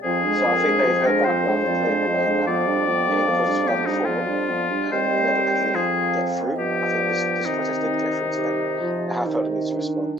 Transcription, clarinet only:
X:1
M:3/4
L:1/16
Q:1/4=73
K:Cm
V:1 name="Clarinet"
C D C D C D C D C D C D | =B, D B, D B, D B, D B, D B, D | C4 C4 =B,4 | C4 G2 F2 E2 D2 |]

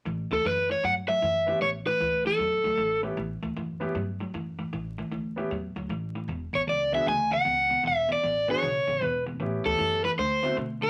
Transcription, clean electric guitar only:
X:1
M:4/4
L:1/8
Q:"Swing" 1/4=154
K:Amix
V:1 name="Clean electric guitar" clef=bass
[A,,E,] [A,,E,] [A,,E,] [A,,E,] [A,,F,] [A,,F,] [A,,E,] [A,,E,] | [A,,E,] [A,,E,] [A,,E,] [A,,E,] [A,,F,] [A,,F,] [A,,E,] [A,,E,] | [A,,E,] [A,,E,] [A,,E,] [A,,E,] [A,,F,] [A,,F,] [A,,E,] [A,,E,] | [A,,E,] [A,,E,] [A,,E,] [A,,E,] [A,,F,] [A,,F,] [A,,E,] [A,,E,] |
[E,,B,,] [E,,B,,] [E,,B,,] [E,,B,,] [E,,C,] [E,,C,] [E,,B,,] [E,,B,,] | [E,,B,,] [E,,B,,] [E,,B,,] [E,,B,,] [E,,C,] [E,,C,] [E,,B,,] [E,,B,,] | [A,,E,] [A,,E,] [A,,E,] [A,,E,] [D,A,] [D,B,] [D,A,] [D,A,] |]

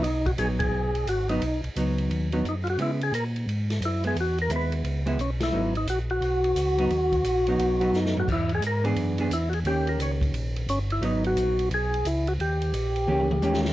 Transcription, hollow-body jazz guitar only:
X:1
M:4/4
L:1/8
Q:"Swing" 1/4=175
K:G#m
V:1 name="Hollow-body jazz guitar"
z2 [F,B,D]3 z2 [F,B,D] | z2 [F,B,D]3 [F,B,D] z2 | [G,B,E] z6 [G,B,E] | z2 [G,B,E]3 [G,B,E] z2 |
[F,B,D] z6 [F,B,D] | z3 [F,B,D]2 [F,B,D]3 | z3 [E,B,=DG]2 [E,B,DG] z2 | [D,A,C=G]4- [D,A,CG] z3 |
[F,B,D]4- [F,B,D] z3 | z4 [D,A,C=G] z [D,A,CG]2 |]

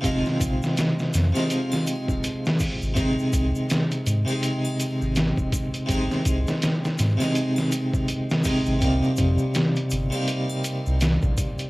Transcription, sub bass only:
X:1
M:4/4
L:1/16
Q:"Swing 16ths" 1/4=82
K:Ab
V:1 name="Sub bass" clef=bass
F,,, z B,,, z3 F,, z4 E,,, z3 A,,, | A,,, z C,, z3 A,, z4 A,,,2 E,,, z2 | A,,, z C,, z3 A,, z8 A,,, | C,, z F,, z3 G,,, z4 C,,2 B,,, z2 |]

